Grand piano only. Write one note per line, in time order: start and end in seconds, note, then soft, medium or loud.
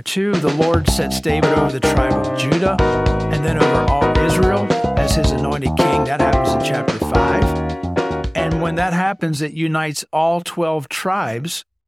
1.42 1.64 D4 medium
1.42 1.64 D#4 medium
1.42 1.64 G4 medium
1.42 1.64 A#4 loud
1.83 1.90 D4 loud
1.83 1.90 D#4 medium
1.83 1.90 G4 medium
1.83 1.91 A#4 loud
1.96 2.46 D4 medium
1.96 2.47 D#4 medium
1.96 2.47 G4 medium
1.96 2.47 C5 medium
2.78 3.44 B3 medium
2.78 3.44 D#4 medium
2.78 3.44 F#4 medium
2.78 3.44 A#4 medium
3.60 3.82 B3 loud
3.60 3.82 D#4 medium
3.60 3.82 F#4 medium
3.60 3.82 A#4 loud
3.88 4.13 B5 medium
4.01 4.08 B3 medium
4.01 4.08 D#4 medium
4.01 4.08 F#4 medium
4.01 4.09 A#4 loud
4.15 4.65 B3 medium
4.15 4.65 D#4 medium
4.15 4.65 F#4 medium
4.15 4.65 A#4 medium
4.15 4.40 A#5 medium
4.43 4.68 F#5 medium
4.70 4.83 A#4 medium
4.70 4.95 F5 medium
4.83 4.96 B4 medium
4.97 5.10 C#5 medium
4.97 5.09 D#5 medium
5.11 5.36 D#5 medium
5.79 6.00 C4 medium
5.79 6.00 E4 medium
5.79 6.00 F4 medium
5.79 6.00 A4 loud
6.19 6.27 C4 medium
6.19 6.27 E4 medium
6.19 6.27 F4 medium
6.19 6.27 A4 loud
6.33 6.83 C4 medium
6.33 6.83 E4 medium
6.33 6.83 F4 medium
6.33 6.83 G4 medium
7.14 7.80 C#4 medium
7.14 7.80 F4 medium
7.14 7.80 F#4 medium
7.14 7.80 A#4 loud
7.96 8.18 C#4 medium
7.96 8.18 F4 medium
7.96 8.18 F#4 medium
7.96 8.18 A#4 loud
8.37 8.45 C#4 medium
8.37 8.45 F4 medium
8.37 8.45 F#4 medium
8.37 8.45 C#5 loud
8.51 9.01 C#4 medium
8.51 9.01 F4 medium
8.51 9.01 F#4 medium
8.51 9.01 A#4 medium
8.78 9.04 A#5 medium
9.06 9.31 F#5 medium
9.33 9.58 D#5 medium
9.46 9.60 C#4 medium
9.46 9.60 F4 medium
9.46 9.60 F#4 medium
9.46 9.60 A#4 medium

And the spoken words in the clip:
two, the Lord sets David over the tribe of Judah and then over all Israel as his anointed king. That happens in chapter five. And when that happens, it unites all 12 tribes